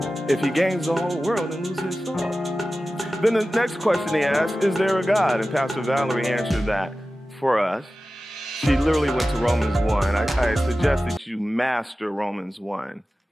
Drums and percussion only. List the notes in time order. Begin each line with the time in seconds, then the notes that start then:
0.02 shaker
0.16 shaker
0.29 shaker
0.43 cross-stick, shaker
0.56 shaker
0.70 shaker
0.83 shaker
0.97 cross-stick, shaker
1.10 shaker
1.24 shaker
1.37 cross-stick, shaker
1.51 shaker
1.64 shaker
1.78 cross-stick, shaker
1.91 shaker
2.05 shaker
2.18 shaker
2.32 shaker
2.45 shaker
2.59 cross-stick, shaker
2.72 shaker
2.86 shaker
2.99 cross-stick, shaker
3.13 cross-stick, shaker
3.26 shaker
3.40 shaker
3.53 cross-stick, shaker
3.68 shaker
3.81 shaker
3.94 cross-stick, shaker
4.08 shaker
4.22 shaker
4.34 shaker
4.48 shaker
4.61 shaker
4.76 cross-stick, shaker
4.88 shaker
5.03 shaker
5.16 shaker
5.29 cross-stick, shaker
5.42 shaker
5.56 shaker
5.69 cross-stick, shaker
5.84 shaker
5.97 shaker
6.10 cross-stick, shaker
6.24 shaker
6.38 shaker
6.50 kick, snare
8.67 kick, high agogo, shaker
8.81 shaker
8.94 open hi-hat, shaker
9.08 cross-stick, high agogo, shaker
9.21 kick, clap, shaker
9.35 high agogo, shaker
9.48 open hi-hat, shaker
9.62 cross-stick, high agogo, shaker
9.75 kick, shaker
9.89 kick, high agogo, shaker
10.02 cross-stick, open hi-hat, shaker
10.16 high agogo, shaker
10.29 kick, clap, low woodblock, shaker
10.43 cross-stick, shaker
10.56 open hi-hat, high agogo, shaker
10.70 shaker
10.83 kick, high agogo, shaker
10.97 shaker
11.10 open hi-hat, shaker